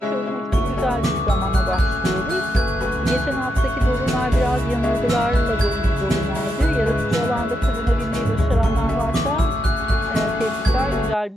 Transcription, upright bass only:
0.53 0.88 F#1 loud
0.91 1.26 C#2 medium
1.28 1.75 A1 loud
1.79 2.26 F#1 medium
2.55 2.90 F#1 loud
2.93 3.29 C#2 loud
3.31 3.78 A1 medium
3.81 4.29 F#1 loud
4.32 4.92 C#2 loud
4.96 5.31 G#1 loud
5.34 5.81 C#2 medium
5.84 6.31 C#2 medium
6.60 6.96 C#2 loud
6.98 7.34 G#2 loud
7.37 7.84 E2 medium
7.87 8.34 C#2 medium
8.63 8.99 F#1 loud
9.01 9.37 C#2 medium
9.39 9.86 A1 loud
9.90 10.37 F#1 medium
10.66 11.01 F#1 loud
11.04 11.15 C#2 medium

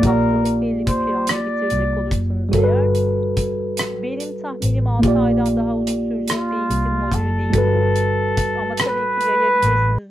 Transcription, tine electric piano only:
0.00 2.47 A#3 soft
0.00 2.49 F4 soft
0.05 2.50 G4 soft
0.05 2.51 D5 medium
2.49 4.97 G3 medium
2.49 4.98 F#4 medium
2.54 5.00 A4 medium
2.54 2.62 A#4 soft
2.64 5.05 B4 medium
4.99 7.47 A#3 medium
4.99 7.49 F4 soft
5.05 7.50 G4 medium
5.05 7.52 D5 medium
7.50 9.98 G3 medium
7.50 9.98 F#4 soft
7.55 9.98 A4 soft
7.55 9.98 B4 medium

